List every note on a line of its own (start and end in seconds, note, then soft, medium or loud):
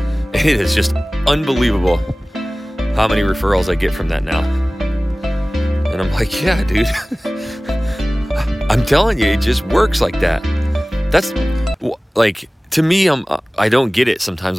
0.00 0.23 A1 medium
0.00 0.30 G3 medium
0.00 0.30 D4 medium
0.00 0.31 E4 medium
0.00 0.31 C5 medium
0.33 0.57 G1 medium
0.33 0.62 G3 medium
0.33 0.62 D4 medium
0.33 0.62 E4 medium
0.33 0.62 C5 medium
0.33 0.49 D5 medium
0.64 1.01 D2 loud
0.64 0.88 G3 medium
0.64 0.88 D4 medium
0.64 0.88 E4 medium
0.64 0.88 C5 loud
0.96 1.10 E5 medium
1.12 1.36 G1 medium
1.12 1.34 G3 medium
1.12 1.34 D4 medium
1.12 1.34 E4 medium
1.12 1.34 C5 medium
1.26 1.41 D5 medium
1.43 1.64 G3 medium
1.43 1.64 D4 medium
1.43 1.55 E4 medium
1.43 1.55 C5 medium
1.56 2.02 A1 loud
1.56 1.84 A3 medium
1.56 1.85 C4 medium
1.56 1.85 E4 medium
1.56 1.85 C5 loud
1.56 1.72 D5 medium
1.87 2.13 C5 loud
2.35 2.75 A3 medium
2.35 2.75 C4 medium
2.35 2.75 E4 medium
2.35 2.76 C5 medium
2.35 2.46 E5 medium
2.78 3.02 A1 loud
2.78 3.07 A3 medium
2.78 3.07 C4 medium
2.78 3.07 E4 medium
2.78 3.07 C5 medium
2.78 2.94 D5 medium
3.09 3.32 G1 loud
3.09 3.33 A3 medium
3.09 3.33 D4 medium
3.09 3.33 G4 medium
3.09 3.33 D5 loud
3.09 3.55 D5 loud
3.40 3.63 A1 medium
3.57 3.78 A3 medium
3.57 3.79 D4 medium
3.57 3.79 G4 medium
3.57 3.79 D5 medium
3.70 3.93 G1 medium
3.88 4.09 A3 medium
3.88 4.09 D4 medium
3.88 4.09 G4 medium
3.88 4.09 D5 medium
4.01 4.24 G1 medium
4.31 4.68 C2 loud
4.31 4.76 G3 loud
4.31 4.76 D4 medium
4.31 4.76 E4 medium
4.31 4.76 C5 loud
4.31 4.47 E5 loud
4.80 5.13 A1 medium
4.80 5.20 G3 medium
4.80 5.20 D4 medium
4.80 5.20 E4 medium
4.80 5.21 C5 medium
4.80 4.91 D5 medium
5.23 5.47 G1 medium
5.23 5.52 G3 medium
5.23 5.52 D4 medium
5.23 5.52 E4 medium
5.23 5.52 C5 medium
5.23 5.39 E5 medium
5.54 5.91 D2 loud
5.54 5.78 G3 medium
5.54 5.78 D4 medium
5.54 5.78 E4 medium
5.54 5.78 C5 loud
5.85 6.00 D5 medium
6.02 6.26 G1 loud
6.02 6.23 G3 medium
6.02 6.24 D4 medium
6.02 6.24 E4 medium
6.02 6.24 C5 medium
6.33 6.54 G3 medium
6.33 6.54 D4 medium
6.33 6.45 E4 medium
6.33 6.45 C5 medium
6.46 6.92 A1 loud
6.46 6.74 A3 medium
6.46 6.74 C4 medium
6.46 6.75 E4 medium
6.46 6.75 C5 loud
6.77 6.92 E5 loud
7.25 7.65 A3 medium
7.25 7.65 C4 medium
7.25 7.65 E4 medium
7.25 7.65 C5 medium
7.25 7.36 D5 medium
7.68 7.92 A1 loud
7.68 7.97 A3 medium
7.68 7.97 C4 medium
7.68 7.97 E4 medium
7.68 7.97 C5 medium
7.68 7.84 E5 medium
7.99 8.22 G1 loud
7.99 8.23 A3 medium
7.99 8.23 D4 medium
7.99 8.23 G4 medium
7.99 8.23 D5 loud
8.30 8.53 A1 medium
8.30 8.45 D5 medium
8.47 8.68 A3 medium
8.47 8.68 D4 medium
8.47 8.69 G4 medium
8.47 8.69 D5 medium
8.60 8.83 G1 loud
8.60 9.06 D5 medium
8.78 8.99 A3 medium
8.78 8.99 D4 medium
8.78 8.99 G4 medium
8.78 8.99 D5 medium
8.91 9.14 G1 medium
9.21 9.58 C2 loud
9.21 9.65 G3 loud
9.21 9.65 D4 medium
9.21 9.66 E4 medium
9.21 9.66 C5 loud
9.21 9.37 E5 loud
9.70 10.03 A1 medium
9.70 10.10 G3 medium
9.70 10.10 D4 medium
9.70 10.10 E4 medium
9.70 10.10 C5 medium
9.70 9.81 D5 medium
10.13 10.36 G1 medium
10.13 10.42 G3 medium
10.13 10.42 D4 medium
10.13 10.42 E4 medium
10.13 10.42 C5 medium
10.13 10.29 E5 medium
10.43 10.80 D2 loud
10.43 10.67 G3 medium
10.43 10.68 D4 medium
10.43 10.68 E4 medium
10.43 10.68 C5 loud
10.75 10.90 D5 medium
10.92 11.15 G1 loud
10.92 11.13 G3 medium
10.92 11.13 D4 medium
10.92 11.13 E4 medium
10.92 11.13 C5 medium
11.23 11.44 G3 medium
11.23 11.44 D4 medium
11.23 11.35 E4 medium
11.23 11.35 C5 medium
11.36 11.74 A1 loud
11.36 11.64 A3 medium
11.36 11.64 C4 medium
11.36 11.64 E4 medium
11.36 11.64 C5 loud
11.67 11.74 E5 loud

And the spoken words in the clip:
And it is just unbelievable how many referrals I get from that now. And I'm like, yeah, dude. I'm telling you, it just works like that. That's like to me, I'm uh, I don't get it sometimes.